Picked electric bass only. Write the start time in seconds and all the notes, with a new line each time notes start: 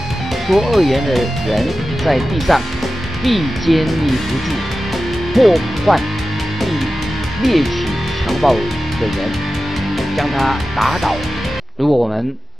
0.10 F2
0.31 F1
0.53 D#2
0.73 F1
0.95 F1
1.16 F1
1.57 F1
1.79 F1
2.00 D#2
2.41 F1
2.63 F1
2.84 F1
3.04 F1
3.24 F1
3.45 F1
3.66 F1
3.87 D1
4.08 C1
4.30 C1
4.50 C1
4.71 C1
4.92 C1
5.13 D#1
5.34 A#1
5.77 G#1
5.97 G#1
6.19 G#1
6.40 G#1
6.61 G#1
6.82 C2
7.03 D1
7.45 D#1
7.65 D#1
7.87 D#1
8.08 D#1
8.29 D#1
8.49 G1
8.71 D#1
9.13 G1
9.34 G1
9.55 G1
9.76 G1
9.98 G1
10.18 B1
10.40 D1
10.82 C1
11.02 C1
11.24 C1
11.44 C1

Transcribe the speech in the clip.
说恶言的人在地上必坚立不住，祸患必猎取强暴的人，将他打倒。如果我们